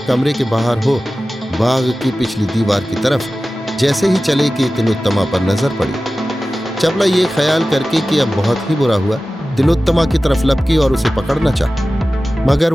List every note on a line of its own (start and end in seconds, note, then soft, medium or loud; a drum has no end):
0.00 1.97 A2 medium
0.00 5.78 C3 medium
0.00 8.64 A3 medium
0.00 1.97 G4 medium
0.00 0.10 A4 medium
0.00 2.62 A4 medium
0.00 2.95 G5 medium
0.10 0.19 A3 loud
0.10 snare medium
0.10 tambourine soft
0.34 0.97 A3 loud
0.34 0.46 A4 medium
0.34 open hi-hat loud
0.34 tambourine loud
0.47 0.55 A3 loud
0.47 tambourine medium
0.58 snare medium
0.58 tambourine soft
0.70 0.81 A4 medium
0.82 0.90 A3 loud
0.82 open hi-hat loud
0.82 tambourine medium
0.94 tambourine medium
1.06 1.17 A4 medium
1.06 snare medium
1.06 tambourine soft
1.18 1.26 A3 loud
1.29 1.38 A4 medium
1.29 open hi-hat loud
1.29 tambourine loud
1.41 1.47 A3 loud
1.41 tambourine medium
1.53 1.64 E4 medium
1.53 snare medium
1.53 tambourine soft
1.66 1.76 E4 medium
1.77 1.89 E4 medium
1.77 open hi-hat loud
1.77 tambourine loud
1.89 2.01 C4 medium
1.89 tambourine medium
2.01 8.64 A2 medium
2.01 8.68 A3 medium
2.01 2.63 E4 loud
2.01 8.64 E4 medium
2.01 snare medium
2.01 tambourine soft
2.13 2.24 E4 medium
2.13 6.60 E5 medium
2.18 8.68 G4 medium
2.25 2.33 A3 loud
2.25 snare medium
2.25 open hi-hat loud
2.25 tambourine medium
2.36 tambourine soft
2.49 2.60 E4 medium
2.49 snare medium
2.49 tambourine soft
2.61 2.69 A3 loud
2.72 3.35 E4 loud
2.72 6.70 C6 medium
2.72 snare medium
2.72 open hi-hat loud
2.72 tambourine medium
2.85 2.96 E4 medium
2.85 tambourine soft
2.96 3.05 A3 loud
2.96 snare medium
2.96 tambourine soft
3.20 3.32 E4 medium
3.20 snare medium
3.20 open hi-hat loud
3.20 tambourine medium
3.32 3.40 A3 loud
3.32 tambourine soft
3.44 snare medium
3.44 tambourine soft
3.56 3.67 E4 medium
3.67 3.76 A3 loud
3.67 snare medium
3.67 open hi-hat loud
3.67 tambourine medium
3.79 tambourine soft
3.92 4.03 E4 medium
3.92 snare medium
3.92 tambourine soft
4.04 4.12 A3 loud
4.15 4.77 B3 loud
4.15 snare medium
4.15 open hi-hat loud
4.15 tambourine medium
4.27 4.39 E4 medium
4.27 tambourine medium
4.39 4.48 A3 loud
4.39 snare medium
4.39 tambourine soft
4.62 4.74 E4 medium
4.62 snare medium
4.62 open hi-hat loud
4.62 tambourine medium
4.74 4.83 A3 loud
4.74 tambourine medium
4.87 snare medium
4.87 tambourine soft
4.99 5.10 E4 medium
5.11 5.19 A3 loud
5.11 snare medium
5.11 open hi-hat loud
5.11 tambourine loud
5.22 tambourine medium
5.34 5.46 E4 medium
5.34 snare medium
5.34 tambourine soft
5.46 5.55 A3 loud
5.58 snare medium
5.58 open hi-hat loud
5.58 tambourine medium
5.70 5.81 E4 medium
5.70 tambourine medium
5.81 5.90 A3 loud
5.81 6.44 C4 loud
5.81 8.65 C4 medium
5.81 snare medium
5.81 tambourine soft
5.94 snare medium
6.06 6.17 E4 medium
6.06 snare loud
6.06 open hi-hat loud
6.06 tambourine medium
6.18 6.26 A3 loud
6.18 snare medium
6.18 tambourine soft
6.29 snare medium
6.29 tambourine soft
6.42 6.53 E4 medium
6.42 8.68 D5 medium
6.42 snare medium
6.53 6.62 A3 loud
6.53 7.16 C4 loud
6.53 8.68 D6 medium
6.53 snare medium
6.53 open hi-hat medium
6.53 tambourine medium
6.66 snare medium
6.66 tambourine soft
6.76 6.89 E4 medium
6.76 snare medium
6.76 tambourine soft
6.89 6.97 A3 loud
6.89 snare medium
7.01 snare medium
7.01 open hi-hat loud
7.01 tambourine medium
7.13 7.24 E4 medium
7.13 snare medium
7.13 tambourine soft
7.25 7.33 A3 loud
7.25 snare loud
7.25 tambourine soft
7.37 snare medium
7.49 7.60 E4 medium
7.49 snare loud
7.49 open hi-hat loud
7.49 tambourine medium
7.61 7.69 A3 loud
7.61 snare medium
7.61 tambourine medium
7.72 snare loud
7.72 tambourine soft
7.84 7.96 E4 medium
7.84 snare medium
7.96 8.58 G3 loud
7.96 8.05 A3 loud
7.96 snare loud
7.96 open hi-hat loud
7.96 tambourine medium
8.08 snare medium
8.08 tambourine soft
8.20 8.32 E4 medium
8.20 snare loud
8.20 tambourine soft
8.32 8.40 A3 loud
8.32 snare medium
8.44 snare loud
8.44 open hi-hat loud
8.44 tambourine medium
8.56 8.67 E4 medium
8.56 snare medium
8.56 tambourine soft
9.27 high tom medium
9.39 mid tom medium
9.51 mid tom medium
9.63 12.59 C3 medium
9.63 12.59 G3 medium
9.63 9.71 A3 loud
9.63 12.59 A3 medium
9.63 10.25 C4 loud
9.63 9.71 A4 medium
9.63 12.59 A4 loud
9.63 kick loud
9.63 sub drop medium
9.72 12.59 G5 medium
9.87 9.96 A1 medium
9.87 9.98 E4 medium
9.87 9.98 E5 medium
9.87 open hi-hat loud
9.99 10.08 A1 medium
9.99 10.07 A3 loud
9.99 10.07 A4 medium
10.11 kick loud
10.23 10.34 E4 medium
10.23 10.34 E5 medium
10.23 12.59 C6 medium
10.34 10.44 A1 medium
10.34 10.43 A3 loud
10.34 10.96 C4 loud
10.34 10.43 A4 medium
10.34 open hi-hat medium
10.47 10.56 A1 medium
10.58 10.70 E4 medium
10.58 10.70 E5 medium
10.58 kick loud
10.70 10.78 A3 loud
10.70 10.78 A4 medium
10.82 10.92 A1 medium
10.82 open hi-hat loud
10.94 11.03 A1 medium
10.94 11.05 E4 medium
10.94 11.05 E5 medium
11.06 11.14 A3 loud
11.06 11.14 A4 medium
11.06 kick loud
11.06 clap loud
11.18 11.27 A1 medium
11.30 11.41 E4 medium
11.30 11.41 E5 medium
11.30 open hi-hat medium
11.42 11.51 A1 medium
11.42 11.50 A3 loud
11.42 11.50 A4 medium
11.53 kick loud
11.66 11.77 E4 medium
11.66 11.77 E5 medium
11.77 11.87 A1 loud
11.77 12.39 G3 loud
11.77 11.86 A3 loud
11.77 11.86 A4 medium
11.77 open hi-hat loud
11.89 11.99 A1 medium
12.01 12.13 E4 medium
12.01 12.13 E5 medium
12.01 kick loud
12.13 12.21 A3 loud
12.13 12.21 A4 medium
12.25 12.35 A1 medium
12.25 open hi-hat medium
12.37 12.46 A1 medium
12.37 12.48 E4 medium
12.37 12.48 E5 medium
12.49 12.57 A3 loud
12.49 12.57 A4 medium
12.49 kick loud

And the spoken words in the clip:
कमरे के बाहर हो। बाघ की पिछली दीवार की तरफ़ जैसे ही चले कि तिलोत्तमा पर नज़र पड़ी। चपला ये ख्याल करके कि अब बहुत ही बुरा हुआ, तिलोत्तमा की तरफ़ लपकी और उसे पकड़ना चाहा। मगर